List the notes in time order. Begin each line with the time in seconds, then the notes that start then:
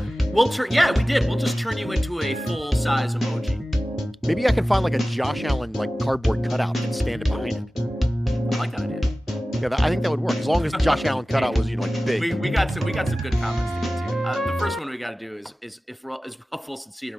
0.07 D#3
0.19 G#3 C4 C#4 D#4, kick, closed hi-hat
0.45 G#2, closed hi-hat
0.70 A#2 G#3 C4 C#4 F4, closed hi-hat
0.83 muted slap bass stroke
0.96 A#2, kick, closed hi-hat
1.20 G#3 C4 C#4 D#4, kick, closed hi-hat
1.46 snare, closed hi-hat
1.71 G#2 G#3 C4 C#4 D#4, closed hi-hat
1.84 D#3
1.96 kick, closed hi-hat
2.21 G#2 G#3 C4 C#4 D#4 G#5, closed hi-hat
2.46 A#2 D#5, closed hi-hat
2.59 muted slap bass stroke
2.71 A#2 G#3 C4 C#4 D#4, kick, closed hi-hat
2.97 closed hi-hat
3.21 G#3 C4 C#4 D#4, snare, closed hi-hat
3.47 G#2, kick, closed hi-hat
3.60 D#3
3.73 G#3 C4 C#4 D#4, kick, closed hi-hat
3.98 G#2, closed hi-hat
4.23 A#2 G#3 C4 C#4 D#4, closed hi-hat
4.36 muted slap bass stroke
4.48 A#2, kick, closed hi-hat
4.74 G#3 C4 C#4 F4, kick, snare, closed hi-hat
4.99 snare, closed hi-hat
5.24 G#2 G#3 C4 C#4 F4, closed hi-hat
5.36 D#3
5.49 kick, closed hi-hat
5.74 G#2 G#3 C4 C#4 F4, closed hi-hat
6.00 A#2, closed hi-hat
6.13 muted slap bass stroke
6.24 A#2 G#3 C4 C#4 F4, kick, closed hi-hat
6.50 snare, closed hi-hat
6.75 G#3 C4 C#4 F4, snare, closed hi-hat
7.00 G#2, kick, closed hi-hat
7.14 D#3
7.25 G#3 C4 C#4 D#4, kick, closed hi-hat
7.50 G#2, closed hi-hat
7.75 A#2 G#3 C4 C#4 F4, closed hi-hat
7.90 muted slap bass stroke
8.02 A#2, kick, closed hi-hat
8.26 G#3 C4 C#4 F4, kick, snare, closed hi-hat
8.52 snare, closed hi-hat
8.76 G#2 G#3 C4 C#4 F4, closed hi-hat
8.90 D#3
9.03 kick, snare, closed hi-hat
9.27 G#2 G#3 C4 C#4 D#4, snare, closed hi-hat
9.53 A#2, snare, closed hi-hat
9.66 muted slap bass stroke
9.77 A#2 G#3 C4 C#4 F4, kick, closed hi-hat
10.04 closed hi-hat
10.28 G#3 C4 C#4 D#4, snare, closed hi-hat
10.55 G#2, kick, closed hi-hat
10.67 D#3
10.79 G#3 C4 C#4 F4, kick, closed hi-hat
11.05 G#2, closed hi-hat
11.29 A#2 G#3 C4 C#4 F4, closed hi-hat
11.43 muted slap bass stroke
11.56 A#2, kick, closed hi-hat
11.79 G#3 C4 C#4 F4, snare
11.94 snare
12.06 snare
12.19 high tom
12.30 G#2 G#3 C4 C#4 F4, high tom
12.44 D#3, mid tom
12.56 kick, mid tom
12.69 mid tom
12.81 G#2 G#3 C4 C#4 D#4 C#5, mid tom
12.94 floor tom
13.07 A#2 G#5, floor tom
13.19 muted slap bass stroke, floor tom
13.32 A#2 F4, kick, crash
13.58 kick, closed hi-hat
13.70 F2
13.82 G#3 C4 C#4 F4, snare, closed hi-hat
14.06 A#2 G#3 C4 C#4 D#4 C5, closed hi-hat
14.33 G#3 C4 C#4 F4 C#5, closed hi-hat
14.45 F2
14.58 G#3 C4 C#4 F4 A#4, closed hi-hat